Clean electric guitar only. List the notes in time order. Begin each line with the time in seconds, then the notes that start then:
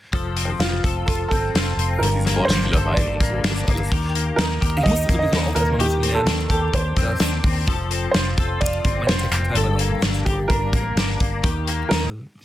0.14 F3 A4
0.36 C4
0.61 F4
0.84 A4
1.08 F4
1.31 C4
1.55 F4
1.79 C4
2.03 G2
2.26 A#3
2.50 D4
2.74 A4
2.98 D4
3.21 A#3
3.44 D4
3.68 A#3
3.92 D#3 G4
4.15 A#3
4.39 D#4
4.61 G4
4.86 D#4
5.09 A#3
5.32 D#4
5.56 A#3
5.79 D#3 G4
6.03 C4
6.26 D4
6.50 G4
6.74 D4
6.97 C4
7.21 D4
7.45 C4
7.68 F3 A4
7.92 C4
8.15 F4
8.39 A4
8.62 F4
8.85 C4
9.10 F4
9.33 C4
9.56 G2 A4
9.81 A#3
10.03 D4
10.28 G4
10.50 D4
10.74 A#3
10.97 D4
11.21 A#3
11.43 D#3 G4
11.68 A#3
11.92 D#4